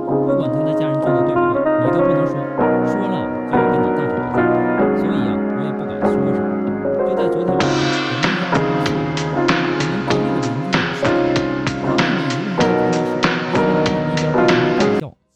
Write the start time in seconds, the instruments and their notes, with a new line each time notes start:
Already playing: upright piano C#3 C4 D#4 F4 G#4
0.07 upright piano C#3 C4 D#4
0.11 upright piano G#4
0.28 tenor saxophone C#4
0.42 tenor saxophone D#4
1.02 upright piano C#3 C4 D#4
1.06 upright piano F4
1.35 tenor saxophone F4
1.54 tenor saxophone C#4
1.65 tenor saxophone D#4
1.83 upright piano C#3 D#4 C5
1.87 upright piano F4
1.99 tenor saxophone C#4
2.57 fingered electric bass B1, upright piano B2 F#3 D#4
2.61 upright piano A#4
3.53 fingered electric bass A#1, upright piano F#3 B3 D4
3.57 upright piano A#4
3.62 upright piano D#4
4.17 fingered electric bass B1
4.34 upright piano B2 F#3 D#4
4.38 upright piano F4
4.78 fingered electric bass G#1, upright piano G#2 F#3 C#4 G#4
6.02 fingered electric bass F#1, upright piano G#2 F#3 C#4
6.06 upright piano G#4
6.67 fingered electric bass G#1
6.85 upright piano G#4 C#5
6.99 upright piano F#4 C5
7.17 upright piano F4 A#4
7.48 fingered electric bass C2, upright piano C#4 F#4
7.58 fingered electric bass C#2, upright piano C#3 C4 D#4, kick, closed hi-hat, crash
7.62 upright piano F4
7.92 shaker
8.23 snare, closed hi-hat
8.41 muted fingered electric bass stroke
8.52 fingered electric bass D#2, upright piano C#3 C4 D#4, kick, shaker
8.56 upright piano G#4
8.86 kick, closed hi-hat
9.17 closed hi-hat, shaker
9.33 upright piano C#3 C4 D#4
9.37 upright piano F4
9.48 snare, closed hi-hat
9.79 fingered electric bass C2, closed hi-hat, shaker
10.07 fingered electric bass C#2, upright piano C#3 C4 D#4, kick, closed hi-hat
10.11 upright piano G#4
10.42 shaker
10.73 snare, closed hi-hat
10.91 muted fingered electric bass stroke
11.02 fingered electric bass C2, upright piano C4 C#4 D#4, kick, snare, shaker
11.06 upright piano F4
11.36 kick, closed hi-hat
11.67 kick, closed hi-hat, shaker
11.83 upright piano C#3 C4 D#4 F4
11.98 snare, closed hi-hat
12.30 closed hi-hat, shaker
12.58 fingered electric bass B1, upright piano B2 F#3 D#4 A#4, kick, closed hi-hat
12.92 shaker
13.23 snare, closed hi-hat
13.41 muted fingered electric bass stroke
13.53 fingered electric bass D#2, upright piano B2 F#3 D4, kick, shaker
13.57 upright piano A#4
13.62 upright piano D#4
13.86 kick, closed hi-hat
14.17 closed hi-hat, shaker
14.34 upright piano B2 F#3 D#4
14.38 upright piano F4
14.48 snare, closed hi-hat
14.77 fingered electric bass G#1, upright piano G#2 F#3 C#4, closed hi-hat, shaker
14.82 upright piano G#4